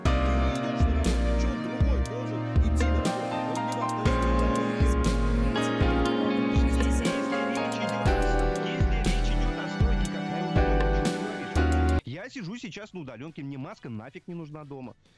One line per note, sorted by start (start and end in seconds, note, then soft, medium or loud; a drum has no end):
0.05 0.49 C2 loud
0.05 8.02 A#2 medium
0.05 1.28 C3 loud
0.05 2.04 A#3 medium
0.05 1.28 A#3 loud
0.05 4.02 D#4 medium
0.05 1.29 D#4 loud
0.05 4.01 D5 medium
0.05 1.29 D5 loud
0.05 kick loud
0.05 closed hi-hat medium
0.55 closed hi-hat medium
0.80 1.02 D2 medium
0.80 kick loud
1.04 1.49 A#1 medium
1.04 snare loud
1.04 closed hi-hat medium
1.81 2.02 C2 medium
1.81 kick loud
2.05 4.03 C4 medium
2.05 closed hi-hat medium
2.56 2.99 D2 medium
2.56 kick loud
2.81 3.05 C5 medium
2.81 3.05 F5 medium
2.81 cross-stick loud
3.05 3.30 D5 medium
3.05 3.30 G5 medium
3.05 snare loud
3.05 closed hi-hat medium
3.31 3.55 D#5 medium
3.31 3.55 A5 medium
3.55 3.80 F5 medium
3.55 3.80 A#5 medium
3.55 closed hi-hat medium
3.72 closed hi-hat medium
3.81 4.29 G5 medium
3.81 4.29 C6 medium
3.89 closed hi-hat medium
4.05 4.49 A#1 loud
4.05 4.97 A#2 loud
4.05 8.02 G#3 medium
4.05 4.98 G#3 loud
4.05 8.02 A#3 medium
4.05 8.02 C#4 medium
4.05 4.98 C#4 loud
4.05 4.98 C5 loud
4.05 kick loud
4.05 closed hi-hat soft
4.22 closed hi-hat soft
4.39 closed hi-hat soft
4.56 closed hi-hat medium
4.80 5.02 C2 medium
4.80 kick loud
5.04 5.49 G#1 medium
5.04 snare loud
5.04 closed hi-hat medium
5.56 5.71 A#2 medium
5.56 5.71 G#3 medium
5.56 5.71 C#4 medium
5.56 5.72 D#4 loud
5.56 5.81 G#4 medium
5.81 6.02 A#1 medium
5.81 7.03 A#2 medium
5.81 7.03 G#3 medium
5.81 5.88 C4 medium
5.81 7.04 F4 loud
5.81 6.04 G4 medium
5.81 kick loud
5.88 7.07 C#4 medium
6.05 6.29 F4 medium
6.05 closed hi-hat medium
6.30 7.77 C#4 medium
6.56 6.99 C2 medium
6.56 kick medium
6.80 cross-stick loud
7.05 7.30 G4 medium
7.05 7.30 C5 medium
7.05 7.29 C#5 medium
7.05 snare loud
7.05 closed hi-hat medium
7.32 7.55 G#4 medium
7.32 7.55 C#5 medium
7.32 7.55 F5 medium
7.55 7.80 A#4 medium
7.55 7.80 D#5 medium
7.55 8.03 G#5 medium
7.55 closed hi-hat medium
7.72 closed hi-hat medium
7.82 8.29 C5 medium
7.82 8.29 F5 medium
7.89 closed hi-hat medium
8.05 8.49 E1 loud
8.05 9.28 E3 loud
8.05 11.52 E3 medium
8.05 11.52 G3 medium
8.05 11.52 D4 medium
8.05 9.28 D4 loud
8.05 9.29 F#4 loud
8.05 9.29 G4 loud
8.05 11.52 F#5 medium
8.05 kick loud
8.05 closed hi-hat medium
8.22 closed hi-hat soft
8.39 closed hi-hat soft
8.56 closed hi-hat medium
8.80 9.02 F#1 medium
8.80 kick medium
9.05 9.49 E1 loud
9.05 snare loud
9.05 closed hi-hat medium
9.80 10.02 F#1 loud
9.80 kick loud
10.05 closed hi-hat medium
10.55 10.99 G1 loud
10.55 11.47 E3 medium
10.55 11.48 D4 medium
10.55 11.48 F#4 medium
10.55 11.48 G4 medium
10.55 kick medium
10.80 cross-stick loud
11.05 snare loud
11.05 closed hi-hat medium
11.55 11.99 D#2 loud
11.55 11.99 D#3 medium
11.55 11.99 F#3 medium
11.55 11.99 C#4 medium
11.55 11.99 F4 medium
11.55 11.99 F#4 medium
11.55 11.99 F5 medium
11.55 closed hi-hat medium
11.72 closed hi-hat medium
11.89 closed hi-hat medium